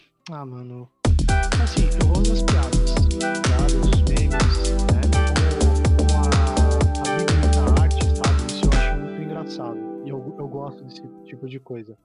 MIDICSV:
0, 0, Header, 1, 6, 480
1, 0, Start_track
1, 0, Key_signature, 1, "minor"
1, 0, Tempo, 480000
1, 1047, Time_signature, 4, 2, 24, 8
1, 11487, End_track
2, 0, Start_track
2, 0, Title_t, "Horn section"
2, 0, Program_c, 0, 61
2, 1286, Note_on_c, 0, 76, 92
2, 1287, Note_on_c, 0, 67, 100
2, 1287, Note_on_c, 0, 71, 96
2, 1287, Note_on_c, 0, 79, 110
2, 1436, Note_off_c, 0, 67, 0
2, 1436, Note_off_c, 0, 71, 0
2, 1436, Note_off_c, 0, 76, 0
2, 1436, Note_off_c, 0, 79, 0
2, 3206, Note_on_c, 0, 67, 92
2, 3206, Note_on_c, 0, 71, 85
2, 3206, Note_on_c, 0, 76, 81
2, 3206, Note_on_c, 0, 79, 100
2, 3356, Note_off_c, 0, 67, 0
2, 3356, Note_off_c, 0, 71, 0
2, 3356, Note_off_c, 0, 76, 0
2, 3356, Note_off_c, 0, 79, 0
2, 4309, Note_on_c, 0, 67, 82
2, 4309, Note_on_c, 0, 71, 77
2, 4309, Note_on_c, 0, 76, 75
2, 4309, Note_on_c, 0, 81, 85
2, 4418, Note_off_c, 0, 67, 0
2, 4418, Note_off_c, 0, 71, 0
2, 4418, Note_off_c, 0, 76, 0
2, 4418, Note_off_c, 0, 81, 0
2, 5128, Note_on_c, 0, 67, 106
2, 5128, Note_on_c, 0, 69, 92
2, 5128, Note_on_c, 0, 74, 97
2, 5128, Note_on_c, 0, 79, 111
2, 5276, Note_off_c, 0, 74, 0
2, 5276, Note_off_c, 0, 79, 0
2, 5277, Note_off_c, 0, 67, 0
2, 5277, Note_off_c, 0, 69, 0
2, 7048, Note_on_c, 0, 67, 93
2, 7048, Note_on_c, 0, 69, 83
2, 7048, Note_on_c, 0, 74, 85
2, 7048, Note_on_c, 0, 79, 103
2, 7196, Note_off_c, 0, 67, 0
2, 7196, Note_off_c, 0, 69, 0
2, 7196, Note_off_c, 0, 74, 0
2, 7196, Note_off_c, 0, 79, 0
2, 8728, Note_on_c, 0, 67, 85
2, 8728, Note_on_c, 0, 71, 78
2, 8728, Note_on_c, 0, 76, 81
2, 8728, Note_on_c, 0, 79, 98
2, 8914, Note_off_c, 0, 67, 0
2, 8914, Note_off_c, 0, 71, 0
2, 8914, Note_off_c, 0, 76, 0
2, 8914, Note_off_c, 0, 79, 0
2, 11487, End_track
3, 0, Start_track
3, 0, Title_t, "Ambient pad"
3, 0, Program_c, 1, 92
3, 1048, Note_on_c, 1, 64, 85
3, 1548, Note_on_c, 1, 71, 87
3, 1709, Note_on_c, 1, 67, 87
3, 2782, Note_on_c, 1, 79, 80
3, 4886, Note_on_c, 1, 62, 75
3, 5672, Note_off_c, 1, 71, 0
3, 6040, Note_on_c, 1, 69, 84
3, 6276, Note_off_c, 1, 64, 0
3, 8727, Note_off_c, 1, 62, 0
3, 8727, Note_off_c, 1, 69, 0
3, 8727, Note_off_c, 1, 79, 0
3, 8728, Note_off_c, 1, 67, 0
3, 8728, Note_on_c, 1, 64, 79
3, 8812, Note_on_c, 1, 67, 75
3, 8888, Note_on_c, 1, 71, 84
3, 8948, Note_on_c, 1, 79, 84
3, 10607, Note_off_c, 1, 71, 0
3, 10608, Note_off_c, 1, 64, 0
3, 10608, Note_off_c, 1, 67, 0
3, 10608, Note_off_c, 1, 79, 0
3, 11487, End_track
4, 0, Start_track
4, 0, Title_t, "Analog synth pad"
4, 0, Program_c, 2, 89
4, 1047, Note_on_c, 2, 55, 83
4, 1047, Note_on_c, 2, 64, 74
4, 1047, Note_on_c, 2, 71, 92
4, 4849, Note_off_c, 2, 64, 0
4, 4849, Note_off_c, 2, 71, 0
4, 4887, Note_on_c, 2, 62, 78
4, 4887, Note_on_c, 2, 69, 91
4, 8687, Note_off_c, 2, 55, 0
4, 8689, Note_off_c, 2, 62, 0
4, 8689, Note_off_c, 2, 69, 0
4, 11487, End_track
5, 0, Start_track
5, 0, Title_t, "FM bass"
5, 0, Program_c, 3, 39
5, 1047, Note_on_c, 3, 28, 97
5, 1166, Note_off_c, 3, 28, 0
5, 1189, Note_on_c, 3, 28, 97
5, 1512, Note_off_c, 3, 28, 0
5, 1767, Note_on_c, 3, 28, 96
5, 2126, Note_off_c, 3, 28, 0
5, 2149, Note_on_c, 3, 28, 104
5, 2472, Note_off_c, 3, 28, 0
5, 2728, Note_on_c, 3, 28, 98
5, 2952, Note_off_c, 3, 28, 0
5, 2967, Note_on_c, 3, 28, 95
5, 3086, Note_off_c, 3, 28, 0
5, 3588, Note_on_c, 3, 28, 101
5, 3806, Note_off_c, 3, 28, 0
5, 3828, Note_on_c, 3, 30, 96
5, 4046, Note_off_c, 3, 30, 0
5, 4069, Note_on_c, 3, 28, 102
5, 4392, Note_off_c, 3, 28, 0
5, 4407, Note_on_c, 3, 31, 104
5, 4871, Note_off_c, 3, 31, 0
5, 4887, Note_on_c, 3, 38, 99
5, 5006, Note_off_c, 3, 38, 0
5, 5028, Note_on_c, 3, 38, 94
5, 5351, Note_off_c, 3, 38, 0
5, 5607, Note_on_c, 3, 38, 94
5, 5966, Note_off_c, 3, 38, 0
5, 5988, Note_on_c, 3, 38, 104
5, 6311, Note_off_c, 3, 38, 0
5, 6566, Note_on_c, 3, 38, 97
5, 6791, Note_off_c, 3, 38, 0
5, 6808, Note_on_c, 3, 38, 92
5, 6926, Note_off_c, 3, 38, 0
5, 7429, Note_on_c, 3, 38, 101
5, 7646, Note_off_c, 3, 38, 0
5, 7669, Note_on_c, 3, 38, 96
5, 8126, Note_off_c, 3, 38, 0
5, 8629, Note_on_c, 3, 31, 102
5, 8712, Note_off_c, 3, 31, 0
5, 8727, Note_on_c, 3, 28, 97
5, 8950, Note_off_c, 3, 28, 0
5, 11487, End_track
6, 0, Start_track
6, 0, Title_t, "Drums"
6, 1047, Note_on_c, 9, 36, 122
6, 1048, Note_on_c, 9, 42, 81
6, 1050, Note_on_c, 9, 82, 44
6, 1147, Note_off_c, 9, 36, 0
6, 1148, Note_off_c, 9, 42, 0
6, 1150, Note_off_c, 9, 82, 0
6, 1189, Note_on_c, 9, 42, 56
6, 1191, Note_on_c, 9, 82, 24
6, 1287, Note_on_c, 9, 36, 56
6, 1287, Note_on_c, 9, 46, 106
6, 1289, Note_off_c, 9, 42, 0
6, 1290, Note_off_c, 9, 82, 0
6, 1290, Note_on_c, 9, 82, 77
6, 1387, Note_off_c, 9, 36, 0
6, 1387, Note_off_c, 9, 46, 0
6, 1390, Note_off_c, 9, 82, 0
6, 1429, Note_on_c, 9, 42, 41
6, 1432, Note_on_c, 9, 82, 34
6, 1527, Note_on_c, 9, 36, 122
6, 1527, Note_on_c, 9, 39, 123
6, 1528, Note_off_c, 9, 42, 0
6, 1528, Note_on_c, 9, 42, 82
6, 1530, Note_off_c, 9, 82, 0
6, 1530, Note_on_c, 9, 82, 45
6, 1627, Note_off_c, 9, 36, 0
6, 1627, Note_off_c, 9, 39, 0
6, 1628, Note_off_c, 9, 42, 0
6, 1630, Note_off_c, 9, 82, 0
6, 1670, Note_on_c, 9, 42, 55
6, 1672, Note_on_c, 9, 82, 23
6, 1768, Note_on_c, 9, 46, 88
6, 1770, Note_off_c, 9, 42, 0
6, 1770, Note_off_c, 9, 82, 0
6, 1770, Note_on_c, 9, 82, 78
6, 1868, Note_off_c, 9, 46, 0
6, 1870, Note_off_c, 9, 82, 0
6, 1912, Note_on_c, 9, 82, 34
6, 2007, Note_on_c, 9, 36, 123
6, 2008, Note_on_c, 9, 42, 83
6, 2010, Note_off_c, 9, 82, 0
6, 2010, Note_on_c, 9, 82, 48
6, 2107, Note_off_c, 9, 36, 0
6, 2108, Note_off_c, 9, 42, 0
6, 2110, Note_off_c, 9, 82, 0
6, 2149, Note_on_c, 9, 42, 53
6, 2152, Note_on_c, 9, 82, 22
6, 2248, Note_on_c, 9, 46, 102
6, 2249, Note_off_c, 9, 42, 0
6, 2250, Note_off_c, 9, 82, 0
6, 2250, Note_on_c, 9, 82, 79
6, 2348, Note_off_c, 9, 46, 0
6, 2350, Note_off_c, 9, 82, 0
6, 2391, Note_on_c, 9, 82, 35
6, 2487, Note_on_c, 9, 36, 120
6, 2487, Note_on_c, 9, 39, 122
6, 2488, Note_on_c, 9, 42, 84
6, 2490, Note_off_c, 9, 82, 0
6, 2490, Note_on_c, 9, 82, 46
6, 2587, Note_off_c, 9, 36, 0
6, 2587, Note_off_c, 9, 39, 0
6, 2588, Note_off_c, 9, 42, 0
6, 2590, Note_off_c, 9, 82, 0
6, 2629, Note_on_c, 9, 42, 56
6, 2631, Note_on_c, 9, 82, 23
6, 2728, Note_on_c, 9, 46, 95
6, 2729, Note_off_c, 9, 42, 0
6, 2730, Note_off_c, 9, 82, 0
6, 2730, Note_on_c, 9, 82, 84
6, 2828, Note_off_c, 9, 46, 0
6, 2830, Note_off_c, 9, 82, 0
6, 2869, Note_on_c, 9, 42, 38
6, 2871, Note_on_c, 9, 82, 33
6, 2967, Note_off_c, 9, 42, 0
6, 2967, Note_on_c, 9, 36, 121
6, 2967, Note_on_c, 9, 42, 80
6, 2970, Note_off_c, 9, 82, 0
6, 2970, Note_on_c, 9, 82, 44
6, 3067, Note_off_c, 9, 36, 0
6, 3067, Note_off_c, 9, 42, 0
6, 3070, Note_off_c, 9, 82, 0
6, 3108, Note_on_c, 9, 42, 54
6, 3110, Note_on_c, 9, 82, 22
6, 3207, Note_on_c, 9, 46, 111
6, 3208, Note_off_c, 9, 42, 0
6, 3209, Note_off_c, 9, 82, 0
6, 3209, Note_on_c, 9, 82, 78
6, 3307, Note_off_c, 9, 46, 0
6, 3309, Note_off_c, 9, 82, 0
6, 3348, Note_on_c, 9, 42, 39
6, 3350, Note_on_c, 9, 82, 34
6, 3446, Note_on_c, 9, 39, 127
6, 3447, Note_off_c, 9, 42, 0
6, 3447, Note_on_c, 9, 36, 117
6, 3447, Note_on_c, 9, 42, 84
6, 3449, Note_off_c, 9, 82, 0
6, 3449, Note_on_c, 9, 82, 45
6, 3546, Note_off_c, 9, 39, 0
6, 3547, Note_off_c, 9, 36, 0
6, 3547, Note_off_c, 9, 42, 0
6, 3549, Note_off_c, 9, 82, 0
6, 3588, Note_on_c, 9, 42, 55
6, 3591, Note_on_c, 9, 82, 21
6, 3687, Note_on_c, 9, 46, 95
6, 3688, Note_off_c, 9, 42, 0
6, 3689, Note_off_c, 9, 82, 0
6, 3689, Note_on_c, 9, 82, 75
6, 3787, Note_off_c, 9, 46, 0
6, 3789, Note_off_c, 9, 82, 0
6, 3831, Note_on_c, 9, 82, 31
6, 3927, Note_on_c, 9, 36, 127
6, 3927, Note_on_c, 9, 42, 81
6, 3929, Note_off_c, 9, 82, 0
6, 3929, Note_on_c, 9, 82, 42
6, 4027, Note_off_c, 9, 36, 0
6, 4027, Note_off_c, 9, 42, 0
6, 4029, Note_off_c, 9, 82, 0
6, 4068, Note_on_c, 9, 42, 53
6, 4070, Note_on_c, 9, 82, 22
6, 4167, Note_on_c, 9, 36, 64
6, 4167, Note_on_c, 9, 46, 112
6, 4168, Note_off_c, 9, 42, 0
6, 4169, Note_off_c, 9, 82, 0
6, 4169, Note_on_c, 9, 82, 80
6, 4267, Note_off_c, 9, 36, 0
6, 4267, Note_off_c, 9, 46, 0
6, 4269, Note_off_c, 9, 82, 0
6, 4311, Note_on_c, 9, 82, 33
6, 4405, Note_on_c, 9, 39, 127
6, 4407, Note_on_c, 9, 36, 124
6, 4407, Note_on_c, 9, 42, 86
6, 4409, Note_off_c, 9, 82, 0
6, 4409, Note_on_c, 9, 82, 45
6, 4505, Note_off_c, 9, 39, 0
6, 4507, Note_off_c, 9, 36, 0
6, 4507, Note_off_c, 9, 42, 0
6, 4509, Note_off_c, 9, 82, 0
6, 4549, Note_on_c, 9, 42, 55
6, 4551, Note_on_c, 9, 82, 21
6, 4648, Note_on_c, 9, 46, 98
6, 4649, Note_off_c, 9, 42, 0
6, 4650, Note_off_c, 9, 82, 0
6, 4650, Note_on_c, 9, 82, 75
6, 4748, Note_off_c, 9, 46, 0
6, 4750, Note_off_c, 9, 82, 0
6, 4789, Note_on_c, 9, 42, 37
6, 4791, Note_on_c, 9, 82, 32
6, 4887, Note_on_c, 9, 36, 127
6, 4888, Note_off_c, 9, 42, 0
6, 4888, Note_on_c, 9, 42, 74
6, 4890, Note_off_c, 9, 82, 0
6, 4890, Note_on_c, 9, 82, 43
6, 4987, Note_off_c, 9, 36, 0
6, 4988, Note_off_c, 9, 42, 0
6, 4990, Note_off_c, 9, 82, 0
6, 5030, Note_on_c, 9, 42, 55
6, 5032, Note_on_c, 9, 82, 22
6, 5127, Note_on_c, 9, 36, 64
6, 5128, Note_on_c, 9, 46, 116
6, 5130, Note_off_c, 9, 42, 0
6, 5130, Note_off_c, 9, 82, 0
6, 5130, Note_on_c, 9, 82, 75
6, 5227, Note_off_c, 9, 36, 0
6, 5228, Note_off_c, 9, 46, 0
6, 5230, Note_off_c, 9, 82, 0
6, 5270, Note_on_c, 9, 42, 37
6, 5272, Note_on_c, 9, 82, 33
6, 5367, Note_on_c, 9, 36, 121
6, 5367, Note_on_c, 9, 39, 126
6, 5369, Note_off_c, 9, 42, 0
6, 5369, Note_on_c, 9, 42, 78
6, 5371, Note_off_c, 9, 82, 0
6, 5371, Note_on_c, 9, 82, 44
6, 5467, Note_off_c, 9, 36, 0
6, 5467, Note_off_c, 9, 39, 0
6, 5469, Note_off_c, 9, 42, 0
6, 5471, Note_off_c, 9, 82, 0
6, 5510, Note_on_c, 9, 42, 51
6, 5512, Note_on_c, 9, 82, 22
6, 5608, Note_on_c, 9, 46, 92
6, 5610, Note_off_c, 9, 42, 0
6, 5610, Note_off_c, 9, 82, 0
6, 5610, Note_on_c, 9, 82, 74
6, 5708, Note_off_c, 9, 46, 0
6, 5710, Note_off_c, 9, 82, 0
6, 5752, Note_on_c, 9, 82, 31
6, 5847, Note_on_c, 9, 36, 127
6, 5848, Note_on_c, 9, 42, 80
6, 5850, Note_off_c, 9, 82, 0
6, 5850, Note_on_c, 9, 82, 42
6, 5947, Note_off_c, 9, 36, 0
6, 5948, Note_off_c, 9, 42, 0
6, 5950, Note_off_c, 9, 82, 0
6, 5990, Note_on_c, 9, 42, 54
6, 5992, Note_on_c, 9, 82, 21
6, 6088, Note_on_c, 9, 46, 116
6, 6090, Note_off_c, 9, 42, 0
6, 6090, Note_off_c, 9, 82, 0
6, 6090, Note_on_c, 9, 82, 76
6, 6188, Note_off_c, 9, 46, 0
6, 6190, Note_off_c, 9, 82, 0
6, 6232, Note_on_c, 9, 82, 35
6, 6327, Note_on_c, 9, 36, 127
6, 6327, Note_on_c, 9, 39, 125
6, 6329, Note_on_c, 9, 42, 80
6, 6331, Note_off_c, 9, 82, 0
6, 6331, Note_on_c, 9, 82, 43
6, 6427, Note_off_c, 9, 36, 0
6, 6427, Note_off_c, 9, 39, 0
6, 6429, Note_off_c, 9, 42, 0
6, 6431, Note_off_c, 9, 82, 0
6, 6470, Note_on_c, 9, 42, 54
6, 6472, Note_on_c, 9, 82, 21
6, 6569, Note_on_c, 9, 46, 100
6, 6570, Note_off_c, 9, 42, 0
6, 6571, Note_off_c, 9, 82, 0
6, 6571, Note_on_c, 9, 82, 80
6, 6669, Note_off_c, 9, 46, 0
6, 6671, Note_off_c, 9, 82, 0
6, 6711, Note_on_c, 9, 42, 34
6, 6713, Note_on_c, 9, 82, 34
6, 6808, Note_on_c, 9, 36, 127
6, 6809, Note_off_c, 9, 42, 0
6, 6809, Note_on_c, 9, 42, 76
6, 6811, Note_off_c, 9, 82, 0
6, 6811, Note_on_c, 9, 82, 45
6, 6908, Note_off_c, 9, 36, 0
6, 6909, Note_off_c, 9, 42, 0
6, 6911, Note_off_c, 9, 82, 0
6, 6950, Note_on_c, 9, 42, 53
6, 6953, Note_on_c, 9, 82, 22
6, 7049, Note_on_c, 9, 46, 110
6, 7050, Note_off_c, 9, 42, 0
6, 7051, Note_off_c, 9, 82, 0
6, 7051, Note_on_c, 9, 82, 78
6, 7149, Note_off_c, 9, 46, 0
6, 7151, Note_off_c, 9, 82, 0
6, 7190, Note_on_c, 9, 42, 36
6, 7192, Note_on_c, 9, 82, 35
6, 7288, Note_on_c, 9, 36, 120
6, 7288, Note_on_c, 9, 39, 120
6, 7289, Note_off_c, 9, 42, 0
6, 7289, Note_on_c, 9, 42, 79
6, 7292, Note_off_c, 9, 82, 0
6, 7292, Note_on_c, 9, 82, 45
6, 7387, Note_off_c, 9, 36, 0
6, 7388, Note_off_c, 9, 39, 0
6, 7389, Note_off_c, 9, 42, 0
6, 7392, Note_off_c, 9, 82, 0
6, 7430, Note_on_c, 9, 42, 51
6, 7432, Note_on_c, 9, 82, 22
6, 7529, Note_on_c, 9, 46, 95
6, 7530, Note_off_c, 9, 42, 0
6, 7531, Note_off_c, 9, 82, 0
6, 7531, Note_on_c, 9, 82, 74
6, 7629, Note_off_c, 9, 46, 0
6, 7631, Note_off_c, 9, 82, 0
6, 7672, Note_on_c, 9, 82, 32
6, 7768, Note_on_c, 9, 36, 127
6, 7768, Note_on_c, 9, 42, 79
6, 7770, Note_off_c, 9, 82, 0
6, 7770, Note_on_c, 9, 82, 45
6, 7868, Note_off_c, 9, 36, 0
6, 7868, Note_off_c, 9, 42, 0
6, 7870, Note_off_c, 9, 82, 0
6, 7909, Note_on_c, 9, 42, 49
6, 7911, Note_on_c, 9, 82, 22
6, 8008, Note_on_c, 9, 36, 64
6, 8008, Note_on_c, 9, 46, 108
6, 8009, Note_off_c, 9, 42, 0
6, 8010, Note_off_c, 9, 82, 0
6, 8010, Note_on_c, 9, 82, 80
6, 8108, Note_off_c, 9, 36, 0
6, 8108, Note_off_c, 9, 46, 0
6, 8111, Note_off_c, 9, 82, 0
6, 8152, Note_on_c, 9, 82, 35
6, 8247, Note_on_c, 9, 36, 121
6, 8247, Note_on_c, 9, 39, 122
6, 8248, Note_on_c, 9, 42, 76
6, 8250, Note_off_c, 9, 82, 0
6, 8250, Note_on_c, 9, 82, 45
6, 8347, Note_off_c, 9, 36, 0
6, 8347, Note_off_c, 9, 39, 0
6, 8348, Note_off_c, 9, 42, 0
6, 8350, Note_off_c, 9, 82, 0
6, 8389, Note_on_c, 9, 42, 50
6, 8392, Note_on_c, 9, 82, 22
6, 8488, Note_on_c, 9, 46, 98
6, 8489, Note_off_c, 9, 42, 0
6, 8490, Note_off_c, 9, 82, 0
6, 8490, Note_on_c, 9, 82, 83
6, 8588, Note_off_c, 9, 46, 0
6, 8590, Note_off_c, 9, 82, 0
6, 8630, Note_on_c, 9, 42, 36
6, 8632, Note_on_c, 9, 82, 31
6, 8727, Note_on_c, 9, 38, 107
6, 8727, Note_on_c, 9, 39, 89
6, 8730, Note_off_c, 9, 42, 0
6, 8732, Note_off_c, 9, 82, 0
6, 8827, Note_off_c, 9, 38, 0
6, 8827, Note_off_c, 9, 39, 0
6, 11487, End_track
0, 0, End_of_file